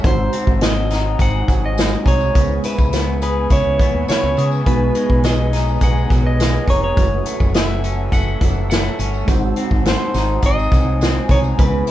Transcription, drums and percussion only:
0.04 kick loud
0.04 closed hi-hat medium
0.04 tambourine medium
0.33 closed hi-hat medium
0.33 tambourine medium
0.47 kick medium
0.61 snare loud
0.61 closed hi-hat medium
0.61 tambourine medium
0.90 snare soft
0.90 closed hi-hat medium
0.90 tambourine medium
1.19 kick medium
1.19 closed hi-hat medium
1.19 tambourine medium
1.48 kick loud
1.48 closed hi-hat medium
1.48 tambourine soft
1.78 snare loud
1.78 closed hi-hat medium
1.78 tambourine medium
2.06 kick loud
2.06 closed hi-hat medium
2.06 tambourine soft
2.21 tambourine soft
2.35 kick loud
2.35 closed hi-hat medium
2.35 tambourine soft
2.64 closed hi-hat medium
2.64 tambourine medium
2.79 kick medium
2.79 tambourine soft
2.93 snare loud
2.93 closed hi-hat medium
2.93 tambourine medium
3.22 closed hi-hat medium
3.22 tambourine medium
3.50 kick loud
3.50 closed hi-hat medium
3.50 tambourine soft
3.79 kick loud
3.79 closed hi-hat medium
3.79 tambourine soft
4.08 snare loud
4.08 closed hi-hat loud
4.08 tambourine medium
4.37 closed hi-hat medium
4.37 tambourine soft
4.51 tambourine soft
4.66 kick loud
4.66 closed hi-hat medium
4.66 tambourine medium
4.95 closed hi-hat medium
4.95 tambourine medium
5.10 kick medium
5.24 snare loud
5.24 closed hi-hat medium
5.24 tambourine medium
5.53 snare soft
5.53 closed hi-hat medium
5.53 tambourine soft
5.68 tambourine soft
5.81 kick medium
5.81 closed hi-hat medium
5.81 tambourine medium
5.97 tambourine soft
6.10 kick loud
6.10 closed hi-hat medium
6.10 tambourine soft
6.40 snare loud
6.40 closed hi-hat loud
6.40 tambourine medium
6.68 kick medium
6.68 closed hi-hat medium
6.68 tambourine soft
6.97 kick loud
6.97 closed hi-hat medium
6.97 tambourine soft
7.26 closed hi-hat medium
7.26 tambourine medium
7.40 kick medium
7.40 tambourine soft
7.54 snare loud
7.54 closed hi-hat medium
7.54 tambourine medium
7.84 closed hi-hat medium
7.84 tambourine medium
8.12 kick loud
8.12 closed hi-hat medium
8.12 tambourine medium
8.28 tambourine soft
8.41 kick loud
8.41 closed hi-hat medium
8.41 tambourine soft
8.71 snare loud
8.71 closed hi-hat medium
8.71 tambourine medium
8.99 closed hi-hat medium
8.99 tambourine soft
9.14 tambourine soft
9.28 kick loud
9.28 closed hi-hat medium
9.28 tambourine soft
9.56 closed hi-hat medium
9.56 tambourine medium
9.71 kick medium
9.85 snare loud
9.85 closed hi-hat medium
9.85 tambourine medium
10.14 snare soft
10.14 closed hi-hat medium
10.14 tambourine medium
10.42 kick loud
10.42 closed hi-hat loud
10.42 tambourine medium
10.59 tambourine soft
10.72 kick loud
10.72 closed hi-hat medium
10.72 tambourine medium
11.01 snare loud
11.01 closed hi-hat loud
11.01 tambourine medium
11.29 kick loud
11.29 closed hi-hat medium
11.29 tambourine soft
11.44 tambourine soft
11.59 kick loud
11.59 closed hi-hat medium
11.59 tambourine soft
11.87 closed hi-hat medium
11.87 tambourine medium

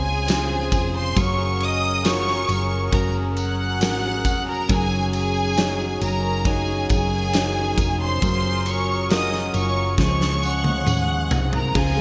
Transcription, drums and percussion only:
0.28 snare loud
0.28 ride medium
0.28 tambourine medium
0.72 kick medium
0.72 ride medium
0.72 tambourine soft
1.16 kick loud
1.16 ride medium
1.16 tambourine medium
1.60 ride medium
1.60 tambourine soft
2.05 snare loud
2.05 ride medium
2.05 tambourine medium
2.28 snare soft
2.49 ride medium
2.49 tambourine soft
2.92 kick medium
2.92 ride medium
2.92 tambourine soft
3.37 ride medium
3.37 tambourine soft
3.81 snare loud
3.81 ride medium
3.81 tambourine medium
4.25 kick medium
4.25 ride medium
4.25 tambourine medium
4.69 kick loud
4.69 ride medium
4.69 tambourine medium
5.13 ride medium
5.13 tambourine soft
5.57 snare loud
5.57 ride medium
5.57 tambourine medium
6.01 ride medium
6.01 tambourine soft
6.45 kick medium
6.45 ride medium
6.89 kick medium
6.89 ride medium
6.89 tambourine medium
7.33 snare loud
7.33 ride medium
7.33 tambourine medium
7.78 kick medium
7.78 ride medium
7.78 tambourine medium
8.22 kick loud
8.22 ride medium
8.22 tambourine medium
8.66 ride medium
8.66 tambourine soft
9.10 snare loud
9.10 ride medium
9.10 tambourine medium
9.34 snare soft
9.54 ride medium
9.54 tambourine soft
9.98 kick medium
9.98 snare medium
9.98 tambourine soft
10.21 snare medium
10.43 tambourine soft
10.64 high tom medium
10.87 mid tom medium
10.87 tambourine medium
11.31 floor tom loud
11.31 tambourine medium
11.53 floor tom medium
11.75 kick loud
11.75 crash medium

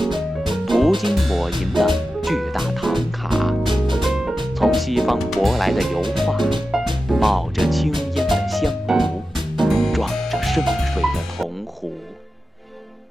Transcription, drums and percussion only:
0.11 brush sweep soft
0.11 kick soft
0.11 snare soft
0.46 kick soft
0.46 snare medium
0.46 hi-hat pedal medium
0.68 snare soft
0.93 snare soft
1.04 snare medium
1.17 brush sweep medium
1.17 kick medium
1.17 snare soft
1.17 crash medium
1.52 kick soft
1.52 snare medium
1.52 hi-hat pedal medium
1.75 snare soft
1.87 kick soft
1.87 snare medium
1.87 hi-hat pedal medium
2.23 brush sweep medium
2.23 kick soft
2.23 snare soft
2.58 kick soft
2.58 snare medium
2.58 hi-hat pedal medium
2.82 snare soft
2.94 kick soft
2.94 snare soft
3.30 brush sweep soft
3.30 kick soft
3.30 snare soft
3.65 kick soft
3.65 snare medium
3.65 hi-hat pedal medium
3.88 snare soft
4.01 kick soft
4.01 snare medium
4.01 hi-hat pedal medium
4.37 brush sweep soft
4.37 kick soft
4.37 snare soft
4.73 kick soft
4.73 snare medium
4.73 hi-hat pedal medium
4.96 snare soft
5.20 floor tom medium
5.32 floor tom medium
5.44 brush sweep soft
5.44 kick medium
5.44 snare soft
5.44 crash medium
5.80 kick soft
5.80 snare medium
5.80 hi-hat pedal medium
6.03 snare soft
6.15 kick soft
6.15 snare medium
6.15 hi-hat pedal medium
6.38 snare soft
6.51 brush sweep medium
6.51 kick soft
6.51 snare soft
6.86 kick soft
6.86 snare medium
6.86 hi-hat pedal medium
7.09 kick medium
7.22 kick soft
7.22 snare soft
7.57 brush sweep soft
7.57 kick soft
7.57 snare soft
7.93 kick soft
7.93 snare medium
7.93 hi-hat pedal medium
8.16 snare soft
8.28 kick soft
8.28 snare medium
8.28 hi-hat pedal medium
8.50 snare soft
8.64 brush sweep soft
8.64 kick soft
8.64 snare soft
8.99 kick soft
8.99 snare soft
9.35 kick soft
9.35 snare medium
9.35 hi-hat pedal medium
9.58 snare soft
9.70 kick soft
9.70 ride medium
9.94 kick medium
10.07 kick soft
10.07 hi-hat pedal medium
10.07 ride medium
10.30 ride soft
10.43 kick soft
10.43 hi-hat pedal soft
10.43 ride medium
10.66 snare medium
10.66 ride soft
10.78 kick soft
10.78 ride medium
11.14 kick soft
11.14 ride medium

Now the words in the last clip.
涂金抹银的巨大唐卡，从西方舶来的油画，冒着青烟的香炉。装着圣水的铜壶，